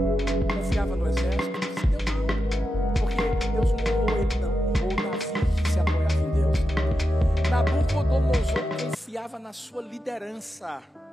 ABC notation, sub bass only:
X:1
M:4/4
L:1/16
Q:"Swing 16ths" 1/4=134
K:G#m
V:1 name="Sub bass" clef=bass
F,,,6 B,,, E,,, B,,,4 z4 | G,,,6- G,,, z F,,,6 G,,,2 | G,,,6 B,,, F,,,4- F,,, z4 | D,,6- D,, z C,,6 D,,2 |
D,,6 =G,, C,,4- C,, z4 |]